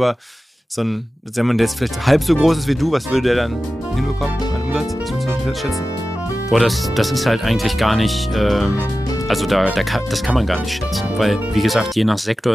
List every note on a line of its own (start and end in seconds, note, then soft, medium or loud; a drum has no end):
1.59 2.14 D2 medium
1.59 1.78 D3 soft
1.59 1.79 C4 soft
1.59 1.71 G4 medium
1.59 1.79 G4 soft
1.59 1.79 A4 soft
1.59 1.72 C5 medium
1.59 1.71 D5 medium
1.59 1.71 A5 medium
1.59 open hi-hat soft
1.89 2.08 D3 medium
1.89 2.08 C4 medium
1.89 2.01 G4 medium
1.89 2.08 G4 medium
1.89 2.08 A4 medium
1.89 2.01 C5 medium
1.89 2.01 D5 medium
1.89 2.01 F5 medium
1.89 closed hi-hat soft
2.17 2.73 A1 medium
2.17 2.36 D3 soft
2.17 2.37 C4 soft
2.17 2.38 G4 soft
2.17 open hi-hat soft
2.22 2.38 A4 soft
2.34 2.45 A3 medium
2.34 2.45 C4 medium
2.34 2.46 D4 medium
2.34 2.43 G4 medium
2.34 2.46 G4 medium
2.34 2.43 C5 medium
2.34 2.43 D5 medium
2.34 2.43 A5 medium
2.46 2.65 D3 medium
2.46 2.66 C4 medium
2.46 2.66 G4 medium
2.46 2.66 A4 medium
2.46 closed hi-hat medium
2.75 3.12 D2 medium
2.75 2.94 D3 soft
2.75 2.95 C4 medium
2.75 2.96 D#4 medium
2.75 open hi-hat soft
2.79 2.96 A#4 medium
3.05 3.24 D3 medium
3.05 3.24 C4 medium
3.05 3.17 D#4 medium
3.05 3.24 D#4 medium
3.05 3.25 A#4 medium
3.05 3.17 C5 medium
3.05 3.17 D5 medium
3.05 3.17 A#5 medium
3.05 closed hi-hat soft
3.14 3.24 D#2 medium
3.23 3.33 C#2 medium
3.23 open hi-hat soft
3.33 3.77 D#2 medium
3.33 3.53 D3 soft
3.33 3.53 C4 soft
3.33 3.54 D#4 soft
3.33 3.54 A#4 medium
3.33 open hi-hat soft
3.51 3.90 A#3 medium
3.51 3.90 D4 soft
3.51 3.90 D#4 soft
3.51 3.91 G4 medium
3.62 3.82 D3 medium
3.62 3.82 C4 medium
3.62 3.83 D#4 medium
3.62 3.83 A#4 medium
3.62 closed hi-hat soft
3.80 3.91 D2 medium
3.80 3.93 F4 medium
3.80 open hi-hat soft
3.91 4.47 G1 medium
3.91 4.11 G3 soft
3.91 4.12 A#3 soft
3.91 4.12 F4 soft
3.91 4.40 G4 medium
3.91 open hi-hat soft
3.95 4.13 A4 soft
4.21 4.40 G3 medium
4.21 4.41 A#3 medium
4.21 4.41 F4 medium
4.21 4.34 G4 medium
4.21 4.41 A4 medium
4.21 4.34 A#4 medium
4.21 4.34 F5 medium
4.21 4.34 A5 medium
4.21 closed hi-hat soft
4.39 4.94 A4 medium
4.39 snare medium
4.39 ride medium
4.50 4.87 D2 medium
4.50 4.70 G3 soft
4.50 4.70 A#3 soft
4.50 4.71 F4 soft
4.54 4.71 A4 soft
4.69 5.07 A#3 medium
4.69 5.07 D4 soft
4.69 5.08 F4 soft
4.69 4.77 G4 medium
4.69 5.08 A4 medium
4.69 4.77 A#4 medium
4.69 4.77 F5 medium
4.69 4.77 A5 medium
4.80 4.99 G3 medium
4.80 4.99 A#3 medium
4.80 4.99 F4 medium
4.80 5.00 A4 medium
4.80 closed hi-hat medium
4.89 4.98 F2 medium
4.99 5.08 D2 medium
4.99 5.11 A#4 medium
5.08 5.52 C2 medium
5.08 5.28 C3 soft
5.08 5.28 A#3 soft
5.08 5.29 D#4 soft
5.08 5.29 G4 soft
5.08 5.57 C5 medium
5.08 open hi-hat soft
5.27 5.35 G4 medium
5.27 5.35 C5 medium
5.27 5.35 D#5 medium
5.27 5.35 A#5 medium
5.39 5.57 C3 medium
5.39 5.58 A#3 medium
5.39 5.58 D#4 medium
5.39 5.58 G4 medium
5.39 closed hi-hat soft
5.55 5.95 F4 medium
5.55 6.15 A4 medium
5.55 5.95 C5 medium
5.55 5.95 D#5 medium
5.55 5.95 A5 medium
5.55 muted upright bass stroke soft
5.68 6.23 F2 medium
5.68 5.87 F3 soft
5.68 6.11 A3 medium
5.68 6.11 C4 medium
5.68 5.87 C4 soft
5.68 6.11 D#4 medium
5.68 5.88 D#4 soft
5.68 6.12 G4 medium
5.68 5.88 A4 soft
5.68 open hi-hat soft
5.97 6.16 F3 medium
5.97 6.16 C4 medium
5.97 6.17 D#4 medium
5.97 6.17 A4 medium
5.97 closed hi-hat medium
6.16 6.27 F4 medium
6.26 6.53 A#1 medium
6.26 6.45 A#2 soft
6.26 6.46 G3 soft
6.26 6.46 C4 soft
6.26 6.71 G4 loud
6.26 open hi-hat soft
6.30 6.47 D4 soft
6.55 6.82 B1 medium
6.55 6.75 A#2 medium
6.55 6.75 G3 medium
6.55 6.75 C4 medium
6.55 6.76 D4 medium
6.55 6.68 G4 medium
6.55 6.68 C5 medium
6.55 6.68 D5 medium
6.55 6.68 A#5 medium
6.55 closed hi-hat soft
6.73 7.32 A4 medium
6.73 kick medium
6.73 ride medium
6.84 7.28 F1 medium
6.84 7.03 A#2 soft
6.84 7.03 G3 soft
6.84 7.27 C4 medium
6.84 7.04 C4 soft
6.84 7.27 D4 soft
6.84 7.04 D4 soft
6.84 7.28 F4 soft
6.84 7.28 G4 medium
7.14 7.32 A#2 medium
7.14 7.33 G3 medium
7.14 7.33 C4 medium
7.14 7.33 D4 medium
7.14 closed hi-hat medium
7.30 7.44 A#4 medium
7.30 muted upright bass stroke soft
7.42 7.70 G1 medium
7.42 7.61 G2 soft
7.42 7.62 F3 soft
7.42 7.62 B3 medium
7.42 7.63 D#4 soft
7.42 7.90 B4 loud
7.42 open hi-hat soft
7.61 7.69 F4 medium
7.61 7.68 B4 medium
7.61 7.68 D#5 medium
7.61 7.68 G5 medium
7.71 7.99 D2 medium
7.71 7.91 G2 medium
7.71 7.91 F3 medium
7.71 7.92 B3 medium
7.71 7.92 D#4 medium
7.71 closed hi-hat soft
7.89 7.98 F4 medium
7.89 7.98 B4 medium
7.89 7.97 D#5 medium
7.89 8.44 D#5 medium
7.89 7.98 G5 medium
7.89 open hi-hat soft
7.99 8.56 B1 medium
7.99 8.19 G2 soft
7.99 8.20 F3 soft
7.99 8.44 B3 soft
7.99 8.20 B3 soft
7.99 8.44 D#4 soft
7.99 8.45 F4 soft
7.99 open hi-hat soft
8.04 8.21 D#4 soft
8.29 8.48 G2 medium
8.29 8.49 F3 medium
8.29 8.49 B3 medium
8.29 8.49 D#4 medium
8.29 snare soft
8.48 8.60 F4 medium
8.48 snare medium
8.59 9.15 C2 medium
8.59 8.78 C3 soft
8.59 8.78 D#3 soft
8.59 8.79 A#3 soft
8.59 8.79 D4 soft
8.59 9.04 G4 medium
8.59 kick medium
8.59 crash medium
8.77 8.85 D#4 medium
8.77 8.85 C5 medium
8.77 8.85 D5 medium
8.77 8.85 A#5 medium
8.88 9.07 C3 medium
8.88 9.08 D#3 medium
8.88 9.08 A#3 medium
8.88 9.08 D4 medium
8.88 closed hi-hat soft
9.06 9.50 A4 medium
9.06 snare medium
9.06 ride medium
9.17 9.73 G1 medium
9.17 9.37 C3 soft
9.17 9.37 D#3 soft
9.17 9.38 A#3 soft
9.21 9.38 D4 soft
9.35 9.46 A#3 medium
9.35 9.46 D4 medium
9.35 9.46 D#4 medium
9.35 9.46 G4 medium
9.48 9.66 C3 medium
9.48 9.66 D#3 medium
9.48 9.67 A#3 medium
9.48 9.67 D4 medium
9.48 closed hi-hat medium
9.64 9.72 D#4 medium
9.64 9.72 A4 medium
9.64 9.77 A#4 medium
9.64 9.72 C5 medium
9.64 9.72 F5 medium
9.76 10.19 A1 medium
9.76 9.95 A2 soft
9.76 9.96 G3 soft
9.76 10.24 C5 medium
9.76 open hi-hat soft
9.80 9.97 C4 soft
9.80 9.97 D#4 medium
10.06 10.25 A2 medium
10.06 10.25 G3 medium
10.06 10.25 C4 medium
10.06 10.26 D#4 medium
10.06 closed hi-hat soft
10.22 10.33 C2 medium
10.22 10.31 D4 medium
10.22 10.31 A#4 medium
10.22 10.31 C5 medium
10.22 10.31 F#5 medium
10.34 10.90 D2 medium
10.34 10.53 D3 soft
10.34 10.54 C4 medium
10.34 10.54 F#4 soft
10.34 open hi-hat soft
10.38 10.55 A#4 medium
10.52 10.63 A#3 medium
10.52 10.63 C4 soft
10.52 10.61 D4 medium
10.52 10.63 F#4 medium
10.52 10.63 A4 medium
10.52 10.61 A#4 medium
10.52 10.61 C5 medium
10.52 10.61 F#5 medium
10.63 10.82 D3 medium
10.63 10.83 C4 medium
10.63 10.83 F#4 medium
10.63 10.83 A#4 medium
10.63 closed hi-hat medium
10.81 11.36 D5 medium
10.81 kick medium
10.81 ride medium
10.92 11.48 G1 medium
10.92 11.11 G3 soft
10.92 11.12 A#3 soft
10.92 11.05 F4 medium
10.92 11.12 F4 soft
10.92 11.05 A4 medium
10.92 11.13 A4 soft
10.92 11.05 A#4 medium
10.92 11.05 G5 medium
11.09 11.48 A#3 medium
11.09 11.49 D4 medium
11.09 11.49 F4 medium
11.09 11.49 A4 medium
11.22 11.41 G3 medium
11.22 11.41 A#3 medium
11.22 11.41 F4 medium
11.22 11.41 A4 medium
11.22 closed hi-hat soft
11.41 11.51 A#4 medium
11.50 11.92 D2 medium
11.50 11.69 G3 soft
11.50 11.70 A#3 soft
11.50 11.71 F4 soft
11.50 11.69 A4 medium
11.50 open hi-hat soft
11.54 11.71 A4 medium
11.68 11.92 F4 medium
11.68 11.92 A4 medium
11.68 11.92 A#4 medium
11.68 11.92 C5 loud
11.68 11.92 A5 medium
11.80 11.92 G3 medium
11.80 11.92 A#3 medium
11.80 11.92 F4 medium
11.80 11.92 A4 medium
11.80 closed hi-hat medium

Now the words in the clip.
aber so ein, wenn man jetzt vielleicht halb so groß ist wie du, was würde der dann hinbekommen an Umsatz? Was würdest du schätzen? Boah, das, das ist halt eigentlich gar nicht, ähm, also da, da das kann man gar nicht schätzen, weil, wie gesagt, je nach Sektor